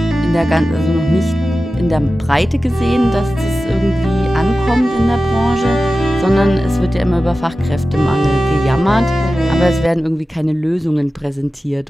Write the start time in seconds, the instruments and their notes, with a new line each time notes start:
Already playing: fingered electric bass A1, nylon-string guitar A2 E3 E4, cello E4
0.11 nylon-string guitar E3, cello D4
0.42 fingered electric bass E2, nylon-string guitar A3
0.77 nylon-string guitar C4, cello E4
1.07 fingered electric bass E2, nylon-string guitar A3
1.41 nylon-string guitar C4
1.73 fingered electric bass B1, nylon-string guitar C4
1.90 fingered electric bass A1
2.05 fingered electric bass G1, nylon-string guitar A3
2.22 fingered electric bass E1
2.38 fingered electric bass E1, nylon-string guitar E2
2.71 nylon-string guitar E3, cello G4
3.04 fingered electric bass B1, nylon-string guitar G3
3.36 nylon-string guitar D4, cello E4
3.69 fingered electric bass B1, nylon-string guitar G3
4.03 nylon-string guitar D4, cello G4
4.36 nylon-string guitar D4
4.68 nylon-string guitar G3, cello A4
4.84 cello G4
4.99 fingered electric bass E1, nylon-string guitar E2
5.32 nylon-string guitar E3
5.63 fingered electric bass B1, nylon-string guitar G3, viola D4
5.97 nylon-string guitar D4, viola E4
6.29 fingered electric bass B1, nylon-string guitar G3, viola D4
6.63 viola B3, nylon-string guitar D4
6.95 viola B3
7.26 nylon-string guitar E2
7.58 fingered electric bass F1, nylon-string guitar F2
7.92 nylon-string guitar F3, cello G4
8.23 fingered electric bass C2, nylon-string guitar G3
8.57 nylon-string guitar C4
8.88 fingered electric bass C2, nylon-string guitar G3, cello F4
9.20 nylon-string guitar C4
9.37 cello E4
9.52 nylon-string guitar C4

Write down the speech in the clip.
in der ganz, also noch nicht in der Breite gesehen, dass das irgendwie ankommt in der Branche, sondern es wird ja immer über Fachkräftemangel gejammert, mhm. aber es werden irgendwie keine Lösungen präsentiert.